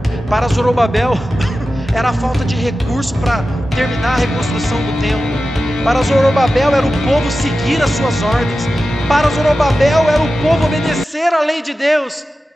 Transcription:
<<
  \new Staff \with { instrumentName = "Steel-string acoustic guitar" } { \time 4/4 \key bes \major \tempo 4 = 130 r1 | r1 | <d f a d'>8 <f a d'>8 <d f a d'>8 <f a d'>4. <d f a d'>8 <f a d'>8 | <d f a d'>8 <f a d'>8 <d f a d'>8 <f a d'>4. <d f a d'>8 <bes, f bes d'>8 |
<bes, f bes d'>8 <f bes d'>8 <bes, f bes d'>8 <f bes d'>4. <bes, f bes d'>8 <f bes d'>8 | <bes, f bes d'>8 <f bes d'>8 <bes, f bes d'>8 <f bes d'>4. <bes, f bes d'>8 <f bes d'>8 | }
  \new Staff \with { instrumentName = "Distorted electric guitar" } { \clef bass \time 4/4 \key bes \major r1 | r1 | <d a d'>4 <d a d'>8 <d a d'>8 <d a d'>4 <d a d'>8 <d a d'>8 | <d a d'>4 <d a d'>8 <d a d'>8 <d a d'>4 <d a d'>8 <bes, f bes>8 |
<bes, f bes>4 <bes, f bes>8 <bes, f bes>8 <bes, f bes>4 <bes, f bes>8 <bes, f bes>8 | <bes, f bes>4 <bes, f bes>8 <bes, f bes>8 <bes, f bes>4 <bes, f bes>8 <bes, f bes>8 | }
  \new Staff \with { instrumentName = "Picked electric bass" } { \clef bass \time 4/4 \key bes \major ees,8 ees,8 ees,8 ees,8 ees,8 ees,8 ees,8 c8 | ees,8 bes,8 ees,4 c,8 c,8 aes,,8 c,8 | d,8 d,8 d,8 d,8 d,8 d,8 d,8 c8 | d,8 a,8 d,4 d,8 d,8 d,8 bes,,8 |
bes,,8 bes,,8 bes,,8 bes,,8 bes,,8 bes,,8 bes,,8 g,8 | bes,,8 f,8 bes,,4 bes,,8 bes,,8 bes,,8 g,,8 | }
  \new DrumStaff \with { instrumentName = "Drums" } \drummode { \time 4/4 <bd tomfh>8 tomfh16 tomfh16 <bd sn toml>8 toml8 <bd tomfh>8. <tomfh toml>16 bd16 tomfh16 tomfh8 | <bd tomfh>8 tomfh16 tomfh16 <bd sn toml>16 toml16 toml8 <bd tomfh>8. <tomfh toml>16 <bd sn>16 tomfh16 tomfh8 | <bd tomfh>8 tomfh16 tomfh16 <bd sn toml>8 toml8 <bd tomfh>8. <tomfh toml>16 bd16 tomfh16 tomfh8 | <bd tomfh>8 tomfh16 tomfh16 <bd sn toml>16 toml16 toml8 <bd tomfh>8. <tomfh toml>16 <bd sn>16 tomfh16 tomfh8 |
<bd tomfh>8 tomfh16 tomfh16 <bd sn toml>8 toml8 <bd tomfh>8. <tomfh toml>16 bd16 tomfh16 tomfh8 | <bd tomfh>8 tomfh16 tomfh16 <bd sn toml>16 toml16 toml8 <bd tomfh>8. <tomfh toml>16 <bd sn>8 sn16 sn16 | }
>>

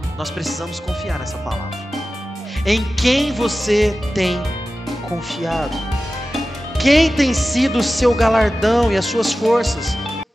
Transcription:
<<
  \new Staff \with { instrumentName = "Clean electric guitar" } { \time 7/8 \key f \mixolydian \tempo 4 = 143 r8 d''8 c''8 c''8 ees''4. | d''8 f''8 g''4. r4 | r8 ees''4 c''8 c''8 d''8 ees''8 | bes'2 d''8 f''8 g''8~ |
g''4 f''4 ees''8 d''8 c''8 | ees''2. r8 | r4. ees''8 f''8 g''8 a''8 | }
  \new Staff \with { instrumentName = "Clean electric guitar" } { \time 7/8 \key f \mixolydian a'8 c''16 a'16 ees''16 c''16 d''16 c''8 ees''16 c''16 a'16 c''16 bes'16 | c''8 d''16 f''16 c''16 bes'16 d''16 bes'8 c''16 d''16 a'16 bes'16 g'16 | bes'8 d''16 bes'16 ees''16 c''16 d''16 c''8 ees''16 c''16 a'16 c''16 bes'16 | c''8 d''16 f''16 c''16 bes'16 d''16 bes'8 c''16 d''16 a'16 bes'16 g'16 |
bes'8 c''16 d''16 ees''16 d''16 c''16 ees''8 c''16 bes'16 g'16 a'16 d''16 | ees''8 d''16 ees''16 c''16 d''16 c''16 ees''8 bes'16 d''16 ees''16 c''16 a'16 | bes'8 c''16 d''16 ees''16 d''16 c''16 d''8 c''16 bes'16 g'16 a'16 d''16 | }
  \new Staff \with { instrumentName = "Clean electric guitar" } { \time 7/8 \key f \mixolydian << { a'8 ees'8 a'4 ees'8 c'8 a'8 | f'16 g'16 f'8 g'2~ g'8 | <g bes ees' g'>8 ees'8 g'4 ees'8 bes8 g'8 | <f d' f'>8 f'8 f'2~ f'8 |
r2. r8 | r2. r8 | r2. r8 | } \\ { <f, f>4. f4 c4 | g,4. g8 g,8 a,8 bes,8 | c4. g4 g,4 | bes,4. f8 bes,8 a,8 g,8 |
r2. r8 | r2. r8 | r2. r8 | } >> }
  \new Staff \with { instrumentName = "Overdriven electric guitar" } { \clef bass \time 7/8 \key f \mixolydian r2. r8 | r2. r8 | r2. r8 | r2. r8 |
<f, c ees a ees'>2 <f, c ees a ees'>4. | <ees g c' ees'>2 <ees g c' ees'>4. | <g, d g bes d'>2 <g, d g bes d'>4. | }
  \new Staff \with { instrumentName = "Fingered electric bass" } { \clef bass \time 7/8 \key f \mixolydian f,2 f,8 d,4 | g,2 r8 des,4 | c,2 c,8 c,4 | bes,,2 r8 g,,4 |
f,,2 f,,8 d,4 | ees,4. ees,8 ees16 r16 ees,8 ees,8 | g,2 g,8 g,4 | }
  \new DrumStaff \with { instrumentName = "Drums" } \drummode { \time 7/8 <hh bd>8 <hh sn>8 <hh sn>8 hh8 <hh bd>8 <hh bd sn>8 hh8 | <hh bd>8 hh8 <hh sn>8 hh8 hh8 <hh bd>8 hh8 | <hh bd>8 hh8 <hh sn>8 hh8 <hh bd>8 <hh bd>8 hh8 | <hh bd>8 hh8 <hh sn>8 hh8 sn8 sn16 sn16 sn8 |
<cymc bd>8 cymr8 <cymr sn>8 cymr8 <bd cymr sn>8 <bd cymr sn>8 cymr8 | <bd cymr>8 cymr8 <cymr sn>8 <bd cymr>8 <bd cymr>8 <bd cymr>8 <cymr sn>8 | <bd cymr>8 cymr8 <cymr sn>8 cymr8 <bd cymr sn>8 <bd cymr>8 <cymr sn>8 | }
>>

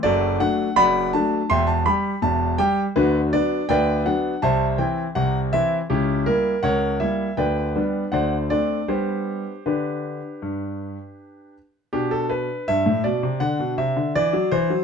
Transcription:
<<
  \new Staff \with { instrumentName = "Grand piano" } { \time 4/4 \key g \major \tempo 4 = 81 << { <fis' a' d''>8 fis''8 <d'' fis'' b''>8 a''8 <e'' g'' c'''>16 a''16 b''8 a''8 g''8 | <d' fis' b'>8 d''8 <b' d'' g''>8 fis''8 <c'' e'' a''>8 g''8 fis''8 e''8 | <cis' e' g'>8 ais'8 <ais' cis'' fis''>8 e''8 <b' d'' g''>4 <c'' d'' fis''>8 d''8 | <g' c''>4 <d' g' b'>2~ <d' g' b'>8 r8 |
g'16 a'16 b'8 e''8 d''8 fis''8 e''8 d''8 c''8 | } \\ { r1 | r1 | r1 | r1 |
d'2 d'2 | } >> }
  \new Staff \with { instrumentName = "Grand piano" } { \clef bass \time 4/4 \key g \major <fis,, fis,>8 <fis a d'>8 <fis,, fis,>8 <fis a d'>8 <e,, e,>8 <g g'>8 <e,, e,>8 <g g'>8 | <d, d>8 <fis b d'>8 <d, d>8 <fis b d'>8 <c, c>8 <e c' e'>8 <c, c>8 <e c' e'>8 | <cis, cis>8 <g ais e'>8 <cis, cis>8 <g ais e'>8 <d, d>8 <g b d'>8 <d, d>8 <a c' d'>8 | <g b d'>4 d4 g,4 r4 |
b,4 g,16 a,16 b,16 c16 d16 b,16 c16 d16 e16 fis16 e16 fis16 | }
>>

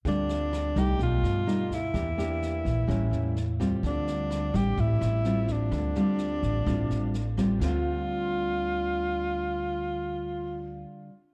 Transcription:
<<
  \new Staff \with { instrumentName = "Tenor saxophone" } { \time 4/4 \key d \minor \tempo 4 = 127 d'4. g'8 f'4. e'8~ | e'2.~ e'8 r8 | d'4. g'8 e'4. d'8~ | d'2.~ d'8 r8 |
f'1~ | f'1 | }
  \new Staff \with { instrumentName = "Nylon-string guitar" } { \time 4/4 \key d \minor << { <g c' f'>4. <g a ees'>4. <g a dis'>8 r8 | <bes d' g'>8 <bes d' g'>4. <g bes cis'>4 r8 <g c' f'>8~ | <g c' f'>4. <g c'>4. <g c' f'>4~ | <g c' f'>8 <g c' f'>4. <g c' f'>4 r8 <g c' f'>8~ |
<g c' f'>4 r2. | r1 | } \\ { d2 b,2 | e2 a,2 | d2 a,2 | d2 a,2 |
<d g c' f'>1~ | <d g c' f'>1 | } >> }
  \new Staff \with { instrumentName = "Upright bass" } { \clef bass \time 4/4 \key d \minor d,4. c,8 b,,8 g,4. | e,4. bes,,8 a,,8 e,4. | d,4. a,,8 a,,8 a,,4. | d,4. a,,8 a,,8 a,,4. |
d,1~ | d,1 | }
  \new DrumStaff \with { instrumentName = "Drums" } \drummode { \time 4/4 <bd sn>8 sn8 <ss sn>8 <bd sn>8 <bd sn>8 <ss sn>8 sn8 <bd sn>8 | <bd ss sn>8 sn8 sn8 <bd sn>8 <bd ss sn>8 sn8 sn8 <bd ss sn>8 | <bd sn>8 sn8 <ss sn>8 <bd sn>8 <bd sn>8 <ss sn>8 sn8 <bd sn>8 | <bd ss sn>8 sn8 sn8 <bd sn>8 <bd ss sn>8 sn8 sn8 <bd ss sn>8 |
sn4 r4 r4 r4 | r4 r4 r4 r4 | }
>>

